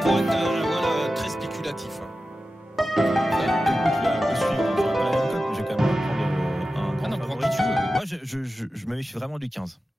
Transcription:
0.05 2.95 A2 medium
0.05 2.95 E3 medium
0.05 2.95 G3 medium
0.05 2.96 C4 medium
0.05 0.32 G5 medium
0.28 0.54 E5 medium
0.45 0.62 C5 medium
0.63 0.77 A4 medium
0.83 2.00 B4 medium
2.79 2.93 D#5 medium
2.96 5.81 A2 medium
2.96 5.82 E3 soft
2.96 5.81 G3 soft
2.96 5.82 C4 medium
2.96 3.21 E5 medium
3.16 3.42 G5 medium
3.32 3.50 A5 medium
3.48 3.63 F#5 medium
3.66 3.91 G5 loud
3.86 4.12 F5 medium
4.04 4.21 E5 medium
4.22 4.36 D5 medium
4.41 4.64 C5 medium
4.59 4.85 E4 medium
4.77 4.93 G4 medium
4.94 5.08 B4 medium
5.13 6.49 C5 medium
5.79 8.00 D2 medium
5.79 8.00 C3 soft
5.79 8.00 F#3 soft
5.84 8.00 E4 medium
7.43 7.68 E5 medium
7.59 7.76 F#5 medium
7.76 7.90 G5 medium
7.95 8.00 F#5 medium

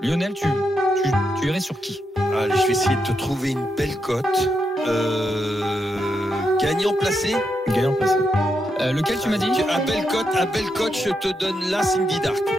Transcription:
0.08 0.41 G4 soft
0.42 0.76 G4 medium
0.42 tabla tin medium
0.42 tabla ge medium
0.76 1.12 F#4 medium
0.76 tabla na medium
1.12 1.45 E4 medium
1.12 tabla na medium
1.12 tabla ge medium
1.47 1.79 G4 soft
2.16 2.49 G4 medium
2.16 tabla tin medium
2.16 tabla ge medium
2.50 2.86 F#4 medium
2.50 tabla na medium
2.83 3.84 E4 medium
2.83 tabla na loud
2.83 tabla ge medium
3.19 3.52 G4 soft
3.19 tabla te medium
3.55 3.87 G4 soft
3.55 tabla na medium
3.88 4.21 G4 soft
3.88 tabla ke medium
4.07 tabla te medium
4.24 4.77 F#4 medium
4.24 tabla na medium
4.59 4.91 G4 soft
4.59 tabla na medium
4.77 4.92 D4 medium
4.93 5.58 D4 medium
4.93 tabla te medium
5.11 tabla te medium
5.28 tabla ke medium
5.44 tabla te medium
5.61 5.93 G4 soft
5.61 tabla na medium
5.96 6.31 E4 medium
5.96 tabla ke medium
6.14 tabla te medium
6.31 6.66 F#4 medium
6.31 tabla na medium
6.65 7.01 G4 medium
6.65 tabla te medium
6.99 7.33 A4 medium
6.99 tabla na medium
7.33 7.65 B4 medium
7.33 tabla na medium
7.67 8.00 G4 medium
7.67 tabla te medium
7.84 tabla te medium
8.01 8.35 F#4 medium
8.01 tabla ke medium
8.17 tabla te medium
8.34 8.54 D4 medium
8.34 tabla na loud
8.34 tabla ge medium
8.54 8.67 D#4 medium
8.67 9.40 E4 medium
8.67 tabla te medium
8.71 9.03 G4 soft
9.04 9.38 G4 soft
9.04 tabla na medium
9.39 9.57 F#4 medium
9.39 tabla ke medium
9.57 9.74 D4 medium
9.57 tabla te medium
9.74 9.92 C4 medium
9.74 tabla na medium
9.93 10.09 D4 medium
10.08 10.26 E4 medium
10.08 tabla na medium
10.26 10.43 F#4 medium
10.41 10.58 G4 medium
10.41 tabla te medium
10.58 10.76 E4 medium
10.58 tabla te medium
10.75 10.91 D4 medium
10.75 tabla ke medium
10.93 11.09 B3 medium
10.93 tabla te medium
11.11 tabla na medium
11.44 11.78 E4 medium
11.44 tabla te medium
11.78 12.11 F#4 medium
11.78 tabla na medium
12.11 12.47 G4 medium
12.11 tabla ke medium
12.31 tabla te medium
12.47 12.58 A4 medium
12.47 tabla na medium

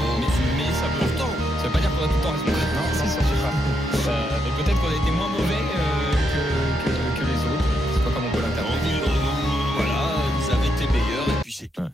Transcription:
0.00 0.18 C#2 medium
0.00 0.27 G#3 medium
0.00 0.28 C#4 medium
0.00 0.30 D#4 medium
0.00 0.27 G#4 medium
0.00 0.33 C5 loud
0.28 0.55 D#1 loud
0.28 1.38 D#2 medium
0.28 1.39 A#2 loud
0.28 1.00 D#3 loud
0.28 1.02 G3 medium
0.28 1.02 A#3 loud
0.28 1.04 D#4 loud
0.28 kick loud
0.28 crash loud
0.33 0.69 A#4 medium
0.65 0.91 D#1 medium
0.65 1.42 F5 loud
0.65 open hi-hat medium
1.01 1.28 D#1 medium
1.01 1.39 D#3 medium
1.01 1.39 G3 medium
1.01 1.38 A#3 medium
1.01 1.37 D#4 medium
1.01 snare loud
1.01 open hi-hat medium
1.38 1.64 D#2 medium
1.38 1.73 D#3 medium
1.38 1.74 G3 medium
1.38 1.75 A#3 medium
1.38 1.76 D#4 medium
1.38 1.76 D#5 loud
1.38 open hi-hat medium
1.74 2.27 C#2 medium
1.74 2.47 D#3 medium
1.74 2.48 G3 medium
1.74 2.49 A#3 medium
1.74 2.50 D#4 medium
1.74 2.51 D#5 loud
1.74 kick loud
1.74 open hi-hat medium
2.10 kick medium
2.10 open hi-hat medium
2.47 2.74 D#1 medium
2.47 2.87 D#3 medium
2.47 2.87 G3 medium
2.47 2.86 A#3 medium
2.47 2.85 D#4 medium
2.47 3.24 G5 loud
2.47 snare loud
2.47 open hi-hat medium
2.84 3.11 D#1 medium
2.84 3.21 D#3 medium
2.84 3.21 G3 medium
2.84 3.20 A#3 medium
2.84 3.24 D#4 medium
2.84 snare soft
2.84 open hi-hat medium
3.20 3.47 C#2 medium
3.20 4.31 C#3 loud
3.20 3.94 G#3 loud
3.20 3.94 C#4 medium
3.20 3.96 D#4 loud
3.20 kick loud
3.20 open hi-hat medium
3.24 3.96 G#4 loud
3.24 3.98 F5 loud
3.56 3.83 C#2 medium
3.56 open hi-hat medium
3.93 4.20 C#2 medium
3.93 4.68 G#3 medium
3.93 4.33 C#4 medium
3.93 4.33 D#4 medium
3.93 4.31 G#4 medium
3.93 4.71 D#5 medium
3.93 snare loud
3.93 open hi-hat medium
4.30 4.57 C#2 medium
4.30 4.70 D#4 medium
4.30 4.70 G#4 medium
4.30 open hi-hat medium
4.34 4.69 C#4 medium
4.66 5.19 A#1 medium
4.66 5.41 G#3 medium
4.66 kick loud
4.66 open hi-hat medium
4.70 5.42 C#4 medium
4.70 5.44 D#4 medium
4.70 5.43 G#4 medium
4.70 5.41 C#5 medium
5.02 kick medium
5.02 open hi-hat medium
5.38 5.66 C#2 loud
5.38 6.17 D#5 loud
5.38 snare loud
5.38 open hi-hat medium
5.43 6.13 G#3 medium
5.43 5.79 C#4 medium
5.43 5.79 D#4 medium
5.43 5.78 G#4 medium
5.75 6.03 C#2 medium
5.75 6.13 G#4 medium
5.75 snare soft
5.75 open hi-hat medium
5.80 6.14 C#4 medium
5.80 6.17 D#4 medium
6.12 6.39 D#1 loud
6.12 7.25 D#2 loud
6.12 7.25 A#2 loud
6.12 6.53 G5 loud
6.12 kick loud
6.12 crash loud
6.17 6.87 D#3 loud
6.17 6.88 G3 loud
6.17 6.88 A#3 loud
6.17 6.90 D#4 loud
6.49 6.76 D#1 medium
6.49 open hi-hat medium
6.53 7.28 F5 loud
6.86 7.13 D#1 medium
6.86 7.27 D#3 medium
6.86 7.26 G3 medium
6.86 7.26 A#3 loud
6.86 snare loud
6.86 open hi-hat medium
6.90 7.26 D#4 loud
7.24 7.50 D#2 medium
7.24 7.62 A#3 medium
7.24 7.63 D#4 medium
7.24 8.37 D#5 medium
7.24 open hi-hat medium
7.28 7.60 D#3 medium
7.28 7.60 G3 medium
7.60 8.12 C#2 loud
7.60 8.32 D#3 medium
7.60 8.34 G3 medium
7.60 8.34 A#3 medium
7.60 kick loud
7.60 open hi-hat medium
7.64 8.36 D#4 medium
7.96 kick medium
7.96 open hi-hat medium
8.32 8.59 D#1 loud
8.32 8.73 D#3 medium
8.32 8.71 G3 medium
8.32 8.71 A#3 loud
8.32 9.10 F5 medium
8.32 snare loud
8.32 open hi-hat medium
8.36 8.71 D#4 medium
8.69 8.96 D#1 medium
8.69 9.06 G3 medium
8.69 9.06 A#3 medium
8.69 9.09 D#4 medium
8.69 snare soft
8.69 open hi-hat medium
8.74 9.07 D#3 medium
9.06 9.33 C#2 loud
9.06 10.18 C#3 loud
9.06 9.79 G#3 medium
9.06 9.80 C#4 loud
9.06 9.81 D#4 loud
9.06 9.81 G#4 loud
9.06 9.44 D#5 loud
9.06 kick loud
9.06 open hi-hat medium
9.42 9.69 C#2 medium
9.42 10.88 C#5 medium
9.42 open hi-hat medium
9.79 10.06 C#2 medium
9.79 10.51 G#3 medium
9.79 10.18 C#4 medium
9.79 10.17 D#4 medium
9.79 10.16 G#4 medium
9.79 snare loud
9.79 open hi-hat medium
10.16 10.43 C#2 medium
10.16 10.53 C#4 medium
10.16 10.53 D#4 medium
10.16 10.54 G#4 medium
10.16 open hi-hat medium
10.52 11.06 A#1 loud
10.52 11.26 G#3 medium
10.52 11.28 C#4 medium
10.52 11.29 D#4 medium
10.52 11.29 G#4 medium
10.52 kick loud
10.52 open hi-hat medium
10.90 11.43 C5 medium
10.90 kick medium
10.90 open hi-hat medium
11.27 11.43 C#2 loud
11.27 11.43 G#3 medium
11.27 11.43 C#4 medium
11.27 11.43 D#4 medium
11.27 11.43 G#4 medium
11.27 snare medium

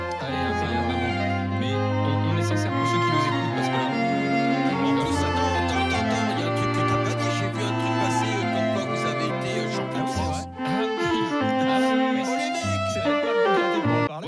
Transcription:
0.00 0.21 F2 soft
0.00 0.20 C5 soft
0.07 0.27 A5 soft
0.19 0.28 A#4 soft
0.28 1.11 F2 soft
0.28 0.50 C4 soft
0.28 0.71 G#4 soft
0.28 0.90 G#5 medium
0.49 0.71 G#3 soft
0.69 0.91 A#3 soft
0.69 1.50 F4 soft
0.89 1.09 C4 soft
0.89 1.10 G5 medium
1.09 1.52 G2 soft
1.09 2.33 C4 soft
1.09 1.21 F5 medium
1.20 1.28 D#5 soft
1.29 1.37 F5 medium
1.49 2.71 G#2 soft
1.49 1.58 F4 soft
1.49 2.49 C5 soft
1.71 1.91 G#4 soft
1.92 2.34 D#4 soft
2.31 2.53 F4 soft
2.31 3.91 F4 soft
2.51 2.71 D#4 soft
2.71 3.53 A#2 soft
2.71 2.90 C#4 soft
2.71 3.33 C6 medium
2.91 3.13 F4 soft
3.12 3.32 D#4 soft
3.31 3.40 C#4 soft
3.31 3.52 A#5 medium
3.52 3.91 C3 soft
3.52 3.93 C4 soft
3.52 3.65 G#5 medium
3.63 3.74 G5 medium
3.73 3.92 A#5 medium
3.92 5.11 C#3 medium
3.92 4.14 A#3 medium
3.92 4.75 F4 soft
3.92 4.91 F5 medium
4.12 4.34 G#3 soft
4.32 4.54 A#3 soft
4.52 4.74 C4 medium
4.73 5.15 C#4 soft
4.73 5.17 A#4 soft
5.13 5.96 F2 soft
5.13 5.36 D4 soft
5.13 5.56 A4 soft
5.13 5.70 A5 medium
5.34 5.54 C4 medium
5.54 6.38 C4 soft
5.54 5.77 F4 soft
5.74 5.95 G4 soft
5.74 5.96 G5 medium
5.95 6.35 A2 soft
5.95 6.38 A4 soft
5.95 6.05 F5 medium
6.05 6.14 E5 medium
6.15 6.23 F5 medium
6.35 7.55 A#2 soft
6.35 7.17 D4 soft
6.35 6.77 G4 soft
6.35 7.36 D5 medium
6.77 7.17 G4 soft
7.17 7.57 D4 soft
7.17 7.57 F4 soft
7.58 8.43 A#2 soft
7.58 8.38 C4 soft
7.58 8.44 E4 soft
7.58 8.23 A5 medium
8.21 8.44 G5 medium
8.41 8.85 A2 soft
8.41 8.85 C4 soft
8.41 8.84 F4 soft
8.41 8.53 F5 medium
8.54 8.76 E5 soft
8.75 8.85 D5 soft
8.85 9.93 C3 soft
8.85 9.29 A3 soft
8.85 9.28 F4 soft
8.85 9.31 D5 medium
9.29 9.37 G3 soft
9.29 9.75 F4 soft
9.29 9.95 C5 soft
9.51 9.72 A3 soft
9.73 9.81 G3 soft
9.73 9.96 E4 soft
9.95 10.16 C4 soft
10.15 10.49 F2 medium
10.58 10.80 C4 soft
10.58 11.43 A4 soft
10.58 10.89 A5 soft
10.79 10.99 A4 medium
10.99 11.12 F4 medium
10.99 11.30 A5 soft
11.10 11.31 E4 medium
11.31 11.42 D4 soft
11.40 11.73 A2 medium
11.40 12.43 C4 medium
11.40 12.23 C5 soft
11.81 12.12 F5 soft
12.23 12.53 F5 soft
12.23 12.63 F5 medium
12.63 12.96 G2 medium
12.63 13.07 E5 medium
13.04 13.24 D4 medium
13.04 13.48 D5 soft
13.04 13.35 A#5 soft
13.25 13.47 A#4 medium
13.45 13.58 G4 medium
13.45 13.86 C5 medium
13.45 13.75 A#5 soft
13.57 13.78 F4 medium
13.76 13.85 E4 medium
13.85 14.07 A#2 medium
13.85 14.07 D4 medium
13.85 14.07 A#4 medium

